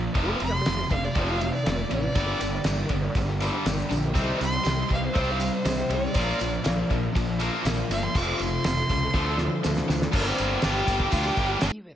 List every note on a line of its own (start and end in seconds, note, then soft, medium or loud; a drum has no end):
0.00 0.13 A#2 medium
0.00 0.14 F3 medium
0.00 0.14 D5 loud
0.14 0.32 F1 loud
0.14 0.39 F2 medium
0.14 0.39 C3 medium
0.14 0.39 F3 loud
0.14 kick loud
0.14 ride medium
0.40 0.58 F1 medium
0.40 0.64 F2 medium
0.40 0.64 C3 medium
0.40 0.91 C6 loud
0.40 ride medium
0.66 0.83 F1 medium
0.66 0.89 F2 medium
0.66 0.89 C3 medium
0.66 snare loud
0.66 ride medium
0.90 1.07 F1 medium
0.90 1.14 F2 medium
0.90 1.14 C3 medium
0.90 1.06 F5 loud
0.90 kick medium
0.90 ride medium
1.04 1.31 D5 medium
1.15 1.49 F1 medium
1.15 1.39 F2 medium
1.15 1.39 C3 loud
1.15 1.39 F3 medium
1.15 kick loud
1.15 ride medium
1.29 1.53 F5 medium
1.41 1.63 F2 medium
1.41 1.64 C3 medium
1.41 ride medium
1.55 1.91 D5 medium
1.66 1.83 F1 medium
1.66 1.89 F2 medium
1.66 1.89 C3 medium
1.66 snare loud
1.66 ride loud
1.91 2.08 A1 medium
1.91 2.13 F2 medium
1.91 2.14 C3 medium
1.91 2.89 D5 loud
1.91 ride medium
2.15 2.32 G1 loud
2.15 2.40 G2 medium
2.15 2.39 G2 loud
2.15 2.39 D3 medium
2.15 2.41 D3 medium
2.15 2.39 G3 medium
2.15 2.40 G3 medium
2.15 2.39 A#3 medium
2.15 2.40 D4 medium
2.15 2.41 G4 medium
2.15 kick loud
2.15 ride loud
2.15 tambourine medium
2.40 2.57 G1 medium
2.40 2.63 G2 medium
2.40 2.64 D3 medium
2.40 2.65 G3 medium
2.40 2.66 A#3 medium
2.40 2.66 D4 medium
2.40 2.66 G4 medium
2.40 ride medium
2.40 tambourine medium
2.64 2.82 G1 loud
2.64 2.88 G2 medium
2.64 2.79 G2 medium
2.64 2.88 D3 medium
2.64 2.79 D3 medium
2.64 2.79 G3 medium
2.64 2.79 A#3 medium
2.64 2.79 D4 medium
2.64 2.78 G4 loud
2.64 snare loud
2.64 ride loud
2.64 tambourine medium
2.80 3.04 G3 soft
2.80 3.03 A#3 medium
2.80 3.03 D4 medium
2.80 3.02 G4 medium
2.89 3.07 G1 loud
2.89 3.13 G2 medium
2.89 3.13 D3 medium
2.89 kick medium
2.89 ride medium
3.03 3.29 G3 medium
3.03 3.28 A#3 medium
3.03 3.28 D4 medium
3.03 3.27 G4 medium
3.15 3.49 G1 loud
3.15 3.39 G2 medium
3.15 3.39 D3 medium
3.15 kick loud
3.15 ride medium
3.15 tambourine soft
3.28 3.40 G3 soft
3.28 3.41 A#3 medium
3.28 3.41 D4 medium
3.28 3.41 G4 medium
3.40 3.64 G2 medium
3.40 3.64 D3 medium
3.40 3.65 G3 medium
3.40 3.66 G3 medium
3.40 3.67 A#3 medium
3.40 3.67 D4 medium
3.40 3.67 G4 medium
3.40 ride medium
3.40 tambourine medium
3.65 3.82 G1 loud
3.65 3.88 G2 medium
3.65 3.91 G2 loud
3.65 3.88 D3 loud
3.65 3.91 D3 loud
3.65 3.91 G3 loud
3.65 3.92 A#3 loud
3.65 3.92 D4 medium
3.65 3.92 G4 loud
3.65 snare loud
3.65 ride loud
3.65 tambourine medium
3.89 4.15 A#1 medium
3.89 4.13 G2 medium
3.89 4.13 D3 medium
3.89 4.04 G3 medium
3.89 4.04 A#3 medium
3.89 4.04 D4 medium
3.89 ride medium
3.89 tambourine medium
3.94 4.03 G4 medium
4.05 4.15 G3 soft
4.05 4.16 A#3 medium
4.05 4.16 D4 medium
4.05 4.16 G4 medium
4.14 4.32 C2 loud
4.14 4.38 C3 medium
4.14 4.41 C3 medium
4.14 4.39 G3 loud
4.14 4.40 G3 medium
4.14 4.39 C4 loud
4.14 4.41 C4 medium
4.14 4.41 D#4 loud
4.14 4.41 G4 loud
4.14 kick loud
4.14 ride medium
4.14 tambourine medium
4.40 4.57 C2 medium
4.40 4.62 C3 medium
4.40 4.63 G3 medium
4.40 4.65 G3 medium
4.40 4.66 C4 medium
4.40 4.67 D#4 medium
4.40 4.67 G4 medium
4.40 4.90 C6 loud
4.40 ride medium
4.40 tambourine medium
4.64 4.82 C2 medium
4.64 4.87 C3 medium
4.64 4.79 C3 medium
4.64 4.87 G3 medium
4.64 4.78 G3 medium
4.64 4.79 C4 medium
4.64 snare loud
4.64 ride medium
4.64 tambourine medium
4.68 4.79 D#4 medium
4.68 4.79 G4 medium
4.80 5.05 C4 soft
4.80 5.04 D#4 medium
4.80 5.04 G4 medium
4.89 5.07 C2 medium
4.89 5.12 C3 medium
4.89 5.12 G3 medium
4.89 kick medium
4.89 ride medium
4.94 5.04 F5 medium
5.05 5.29 C4 soft
5.05 5.28 D#4 medium
5.05 5.27 G4 medium
5.05 5.32 C5 medium
5.14 5.49 C2 medium
5.14 5.38 C3 medium
5.14 5.38 G3 medium
5.14 5.38 C4 loud
5.14 kick loud
5.14 ride medium
5.14 tambourine soft
5.29 5.41 C4 soft
5.29 5.41 D#4 soft
5.29 5.41 G4 medium
5.29 5.54 F5 loud
5.39 5.62 C3 medium
5.39 5.62 G3 medium
5.39 5.66 G3 medium
5.39 5.66 C4 medium
5.39 5.66 D#4 medium
5.39 ride medium
5.39 tambourine medium
5.43 5.67 G4 medium
5.55 5.90 C5 medium
5.65 5.82 C2 medium
5.65 5.88 C3 medium
5.65 5.92 C3 medium
5.65 5.88 G3 medium
5.65 5.92 G3 medium
5.65 5.92 C4 medium
5.65 5.92 D#4 medium
5.65 snare loud
5.65 ride medium
5.65 tambourine loud
5.69 5.92 G4 medium
5.89 6.06 C2 loud
5.89 6.13 C3 medium
5.89 6.13 G3 medium
5.89 6.04 G3 medium
5.89 6.04 C4 medium
5.89 ride medium
5.94 6.04 D#4 medium
5.94 6.03 G4 medium
5.94 6.89 D5 loud
6.04 6.17 C4 medium
6.04 6.16 D#4 medium
6.04 6.16 G4 soft
6.14 6.32 A#1 loud
6.14 6.38 A#2 medium
6.14 6.41 A#2 medium
6.14 6.41 D3 medium
6.14 6.39 F3 loud
6.14 6.40 F3 medium
6.14 6.39 A#3 loud
6.14 6.41 A#3 medium
6.14 6.41 D4 medium
6.14 6.42 A#4 medium
6.14 kick loud
6.14 ride loud
6.14 tambourine medium
6.39 6.57 A#1 medium
6.39 6.63 A#2 medium
6.39 6.63 F3 medium
6.39 6.64 A#3 medium
6.39 6.64 D4 medium
6.39 ride medium
6.39 tambourine medium
6.44 6.65 A#4 medium
6.64 6.82 A#1 medium
6.64 6.87 A#2 medium
6.64 6.77 A#2 loud
6.64 6.77 D3 medium
6.64 6.77 F3 medium
6.64 6.87 F3 medium
6.64 6.78 A#3 medium
6.64 6.77 D4 medium
6.64 6.77 A#4 loud
6.64 snare loud
6.64 ride loud
6.64 tambourine medium
6.78 7.03 F3 medium
6.78 7.03 A#3 medium
6.78 7.02 D4 medium
6.78 7.02 A#4 medium
6.90 7.07 A#1 loud
6.90 7.12 A#2 medium
6.90 7.12 F3 medium
6.90 kick medium
6.90 ride medium
7.03 7.28 F3 medium
7.03 7.28 A#3 medium
7.03 7.28 D4 medium
7.03 7.27 A#4 medium
7.15 7.48 A#1 medium
7.15 7.37 A#2 medium
7.15 7.38 F3 medium
7.15 kick loud
7.15 ride loud
7.15 tambourine soft
7.28 7.39 F3 medium
7.28 7.40 A#3 medium
7.28 7.41 D4 medium
7.28 7.40 A#4 medium
7.39 7.63 A#2 medium
7.39 7.63 F3 medium
7.39 7.64 F3 medium
7.39 7.64 A#3 loud
7.39 7.64 A#3 medium
7.39 7.65 D4 medium
7.39 7.65 A#4 medium
7.39 ride medium
7.39 tambourine medium
7.65 7.81 A#1 medium
7.65 7.90 A#2 medium
7.65 7.88 A#2 medium
7.65 7.90 D3 medium
7.65 7.90 F3 loud
7.65 7.88 F3 medium
7.65 7.90 A#3 loud
7.65 7.90 D4 loud
7.65 7.90 A#4 loud
7.65 snare loud
7.65 ride medium
7.65 tambourine medium
7.90 8.06 G1 medium
7.90 8.13 A#2 medium
7.90 8.03 F3 medium
7.90 8.13 F3 medium
7.90 8.03 A#3 medium
7.90 8.03 D4 medium
7.90 8.03 A#4 medium
7.90 8.04 F5 loud
7.90 ride medium
7.90 tambourine medium
8.03 8.14 F3 soft
8.03 8.15 A#3 medium
8.03 8.16 D4 medium
8.03 8.15 A#4 medium
8.03 8.19 C6 loud
8.14 8.31 F1 loud
8.14 8.38 F2 medium
8.14 8.38 C3 loud
8.14 8.39 F3 medium
8.14 8.39 F3 loud
8.14 8.40 C4 medium
8.14 8.40 F4 medium
8.14 8.40 A4 medium
8.14 8.43 D6 medium
8.14 kick loud
8.14 ride medium
8.14 tambourine medium
8.39 8.56 F1 medium
8.39 8.62 F2 medium
8.39 8.62 C3 medium
8.39 8.63 F3 medium
8.39 8.64 C4 medium
8.39 8.64 F4 medium
8.39 8.64 A4 medium
8.39 9.85 C6 loud
8.39 ride medium
8.39 tambourine medium
8.64 8.81 F1 medium
8.64 8.87 F2 medium
8.64 8.87 C3 medium
8.64 8.77 F3 medium
8.64 8.77 C4 medium
8.64 8.77 F4 medium
8.64 8.77 A4 medium
8.64 snare loud
8.64 ride medium
8.64 tambourine medium
8.79 9.03 C4 soft
8.79 9.03 F4 medium
8.79 9.02 A4 medium
8.89 9.06 C#2 loud
8.89 9.12 F2 medium
8.89 9.12 C3 medium
8.89 kick medium
8.89 ride medium
8.89 tambourine soft
9.03 9.13 C4 soft
9.03 9.15 F4 medium
9.03 9.15 A4 medium
9.14 9.47 D2 medium
9.14 9.37 D3 loud
9.14 9.26 D3 medium
9.14 9.38 F3 loud
9.14 9.27 F3 medium
9.14 9.38 A3 loud
9.14 9.27 C4 medium
9.14 9.27 D4 medium
9.14 9.27 A4 medium
9.14 kick loud
9.14 snare medium
9.14 tambourine soft
9.29 9.41 C4 medium
9.29 9.41 D4 medium
9.29 9.40 A4 medium
9.38 9.61 D3 medium
9.38 9.61 F3 medium
9.38 9.65 F3 medium
9.38 snare medium
9.42 9.64 C4 medium
9.42 9.65 D4 medium
9.42 9.66 A4 medium
9.63 9.81 D2 medium
9.63 9.86 D3 medium
9.63 9.90 D3 medium
9.63 9.86 F3 medium
9.63 9.88 F3 medium
9.63 9.89 C4 loud
9.63 9.90 D4 loud
9.63 9.90 A4 loud
9.63 snare medium
9.63 tambourine medium
9.77 snare medium
9.88 10.05 D2 medium
9.88 10.11 D3 medium
9.88 10.11 F3 medium
9.88 10.01 F3 medium
9.88 10.02 C4 medium
9.88 10.02 D4 medium
9.88 10.02 A4 medium
9.88 snare medium
9.88 tambourine medium
10.02 10.16 C4 soft
10.02 10.15 D4 medium
10.02 10.15 A4 medium
10.02 snare medium
10.12 10.30 G1 loud
10.12 10.62 G2 medium
10.12 10.60 D3 loud
10.12 10.37 G3 loud
10.12 10.37 A#3 loud
10.12 10.29 A#3 medium
10.12 10.36 D4 loud
10.12 kick loud
10.12 crash loud
10.12 crash medium
10.27 10.65 C4 medium
10.36 10.55 G1 medium
10.36 10.62 G3 medium
10.36 10.63 A#3 medium
10.36 10.63 D4 medium
10.36 tambourine medium
10.36 crash medium
10.62 10.81 G1 loud
10.62 11.12 D3 medium
10.62 10.87 G3 medium
10.62 10.87 A#3 medium
10.62 10.86 D4 medium
10.62 11.13 G4 loud
10.62 snare loud
10.62 tambourine medium
10.62 crash medium
10.87 11.04 G1 loud
10.87 11.37 G3 medium
10.87 11.36 A#3 medium
10.87 11.36 D4 medium
10.87 kick medium
10.87 tambourine medium
10.87 crash medium
11.00 kick loud
11.12 11.29 D2 loud
11.12 11.27 F4 loud
11.12 kick loud
11.12 tambourine medium
11.12 crash loud
11.25 11.61 G4 loud
11.25 snare soft
11.36 11.54 G1 loud
11.36 11.62 G3 medium
11.36 11.62 A#3 medium
11.36 11.64 D4 medium
11.36 kick medium
11.36 tambourine soft
11.36 crash medium
11.61 11.72 G1 loud
11.61 11.72 G2 loud
11.61 11.72 D3 loud
11.61 11.72 G3 loud
11.61 11.72 A#3 loud
11.61 11.70 D4 medium
11.61 11.72 D4 loud
11.61 snare loud
11.61 tambourine loud
11.61 crash medium